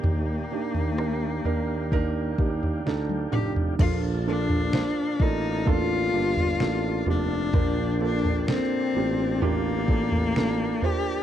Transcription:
<<
  \new Staff \with { instrumentName = "Tonewheel organ" } { \time 4/4 \key bes \major \tempo 4 = 64 << { <g' d'' g''>1 | <d'' a''>1~ | <d'' a''>1 | } \\ { bes'4. f''2~ f''8 | f''1 | g''1 | } >> }
  \new Staff \with { instrumentName = "Felt piano" } { \time 4/4 \key bes \major <d' ees' g'>8 <d' ees' g'>8 <d' ees' bes'>8 <d' ees' bes'>8 <d' ees' bes'>8 <d' ees' g'>8 <d' ees' a'>8 <d' ees' g'>8 | <bes d' f' a'>8 <bes d' f' a'>8 <bes d' f' c''>8 <bes f' a' d''>8 <bes d' f' a'>8 <bes d' f' g'>8 <bes d' f' a'>8 <bes d' f' g'>8 | <bes d' f' bes'>8 <bes d' f' a'>8 <bes d' f' a'>8 <bes d' f' g'>8 <bes d' f' g'>8 <bes d' f' a'>8 <bes d' f' a'>8 <bes d' f' c''>8 | }
  \new Staff \with { instrumentName = "Felt piano" } { \clef bass \time 4/4 \key bes \major bes,4 r2. | <bes, f>4. r2 r8 | <bes, f>4. r2 r8 | }
  \new Staff \with { instrumentName = "Cello" } { \time 4/4 \key bes \major bes2. r8 g'8 | f'8 d'4 ees'8 f'4. d'8~ | d'8 d'8 c'4 bes4. g'8 | }
  \new Staff \with { instrumentName = "Tuba" } { \clef bass \time 4/4 \key bes \major ees,8 r16 ees,8. ees,4 ees,8 d,8 f,,8 | bes,,4~ bes,,16 r16 a,,4 g,,8 a,,8 f,,8 | bes,,4~ bes,,16 r16 a,,4 a,,4 r8 | }
  \new DrumStaff \with { instrumentName = "Drums" } \drummode { \time 4/4 tomfh8. tomfh16 ss8 tomfh8 <bd tomfh>8 bd16 tomfh16 sn16 tommh16 toml16 tomfh16 | <cymc bd tomfh>8. tomfh16 sn8 bd8 <bd tomfh>8. tomfh16 sn8 tomfh8 | <bd tomfh>8. tomfh16 sn4 tomfh8 bd16 tomfh16 sn8 tomfh8 | }
>>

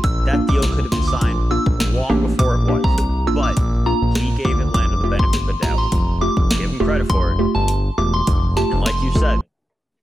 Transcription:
<<
  \new Staff \with { instrumentName = "Synth bell" } { \time 4/4 \key f \major \tempo 4 = 102 e'''16 r8 d'''16 r8 c'''16 d'''16 r8 e'''16 r4 r16 | d'''16 r8 bes''16 r8 e'''16 d'''16 r8 bes''16 r8. d'''16 r16 | d'''16 r8 c'''16 r8 bes''16 c'''16 r8 d'''16 r4 r16 | c'''16 r8 a''16 r8 d'''16 c'''16 r8 a''16 r16 c'''8. r16 | }
  \new Staff \with { instrumentName = "Synth pluck" } { \time 4/4 \key f \major r8 <bes d' f'>8 r8 <bes d' f'>8 r8 <bes d' f'>8 r8 <bes d' g'>8 | r8 <bes d' g'>8 r8 <bes d' f'>8 r8 <bes d' f'>8 r8 <bes d' f'>8 | r8 <a f' g'>8 r8 <a f' g'>8 r8 <a f' g'>8 r8 <a f' g'>8 | r8 <a f' g'>8 r8 <a f' g'>8 r8 <a f' g'>8 r8 <a f' a'>8 | }
  \new Staff \with { instrumentName = "Analog synth bass" } { \clef bass \time 4/4 \key f \major bes,,8. c,8. d,8 bes,,8. bes,,8. a,,8 | bes,,8. c,8. a,,8 bes,,8. bes,,8. d,8 | f,,8. g,,8. a,,8 f,,8. f,,8. e,,8 | f,,8. g,,8. e,,8 f,,8. f,,8. a,,8 | }
  \new DrumStaff \with { instrumentName = "Drums" } \drummode { \time 4/4 <hh bd>8. bd16 <hh sn>8 <bd sn>8 <hh bd>8. bd16 <hh sn>4 | <hh bd>8. bd16 <hh ss>4 <hh bd>4 <hh ss sn>8 bd8 | <hh bd>8. bd16 <hh sn>8 <bd sn>8 <hh bd>8. bd16 <hh sn>4 | <hh bd>4 hh4 <hh bd>8 sn8 <hh sn>8 bd8 | }
>>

